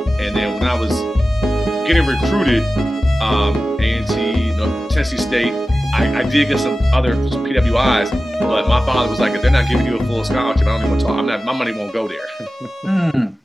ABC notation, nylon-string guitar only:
X:1
M:7/8
L:1/8
Q:1/4=112
K:C#m
V:1 name="Nylon-string guitar"
z [G,B,DG] z [G,B,DG] z [G,B,DG] [G,B,DG] | z [G,CEG] z [G,CEG] z [G,CEG] [G,CEG] | z [G,B,DG] z [G,B,DG] z [G,B,DG] [G,B,DG] | z [G,CEG] z [G,CEG] z [G,CEG] [G,CEG] |
z [G,B,DG] z [G,B,DG] z [G,B,DG] [G,B,DG] | z [G,CEG] z [G,CEG] z [G,CEG] [G,CEG] | z6 z |]